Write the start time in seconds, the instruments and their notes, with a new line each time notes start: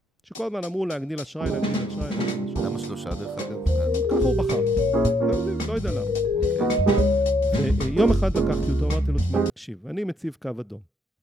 0.35 closed hi-hat
0.63 closed hi-hat
0.90 closed hi-hat
1.18 closed hi-hat
1.40 upright piano F2 C3
1.46 upright piano G#3 D#4, kick, open hi-hat
1.51 upright piano G4
1.62 snare
1.73 snare, closed hi-hat
1.90 open hi-hat
2.01 kick, open hi-hat
2.10 snare
2.17 upright piano C3 G3 D4 F4, snare
2.28 cross-stick, closed hi-hat
2.55 upright piano G2 D3 A#3 F4 G4, kick, open hi-hat
2.83 closed hi-hat
3.11 kick, open hi-hat
3.25 upright piano D5
3.39 upright piano C5, cross-stick, closed hi-hat
3.53 upright piano A#4
3.66 upright bass D#2, vibraphone C5, kick, open hi-hat
3.86 vibraphone A#4
3.94 closed hi-hat
4.05 vibraphone G#4
4.10 upright piano A#3 C4 F4 G4, open hi-hat
4.21 upright bass A#1, vibraphone G4, kick, open hi-hat
4.49 upright bass A1, vibraphone A#4, cross-stick, closed hi-hat
4.66 open hi-hat
4.76 upright bass A#1, vibraphone C#5, kick, open hi-hat
4.93 upright piano A#3 C#4 E4 G#4
5.05 upright bass A#2, closed hi-hat
5.20 upright piano A#3 C#4 F4 A#4
5.31 upright bass D#2, kick, open hi-hat
5.60 cross-stick, closed hi-hat
5.76 upright bass A1, open hi-hat
5.87 upright bass G#1, vibraphone B4, kick, open hi-hat
6.07 vibraphone A#4
6.15 closed hi-hat
6.25 vibraphone G#4
6.31 muted upright bass stroke
6.42 upright bass D#2, vibraphone B4, kick, open hi-hat
6.59 upright piano A#3 B3 D#4 F#4
6.70 vibraphone D#5, cross-stick, closed hi-hat
6.79 upright bass F#2
6.86 upright bass C2, upright piano G#3 B3 D#4 G4, snare, open hi-hat
6.97 upright bass C#2, vibraphone C#5, kick, open hi-hat
7.26 closed hi-hat
7.42 open hi-hat
7.53 upright bass G#1, kick, snare, open hi-hat
7.70 kick
7.80 upright bass G1, cross-stick, closed hi-hat
7.96 upright piano G#3 A#3 C#4 F4, open hi-hat
8.08 upright bass F#1, kick, open hi-hat
8.34 upright bass F1, upright piano G#3 A#3 C#4 F4, closed hi-hat
8.52 open hi-hat
8.62 upright bass C#2, kick, open hi-hat
8.90 cross-stick, closed hi-hat
9.17 upright bass F2, kick, open hi-hat
9.34 upright piano G#3 C4 D#4 G4
9.46 closed hi-hat